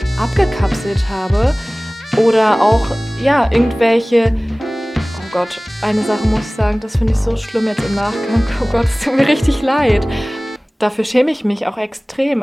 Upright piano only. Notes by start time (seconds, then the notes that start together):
0.36 A3 C4 D#4 F#4
2.48 A#3 C#4 E4 G4
3.53 A#3 C#4 E4
3.57 G4
4.60 C4 E4 F4 G4
6.01 C4 E4 F4 G4
8.11 A#3 C#4 E4 G#4
9.18 A#3 C#4 E4 G#4
9.87 A3 C4 E4 F#4
9.98 G4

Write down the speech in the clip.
abgekapselt habe oder auch, ja, irgendwelche, oh Gott, eine Sache muss ich sagen, das finde ich so schlimm jetzt im Nachgang. Oh Gott, es tut mir richtig leid. Dafür schäme ich mich auch extrem.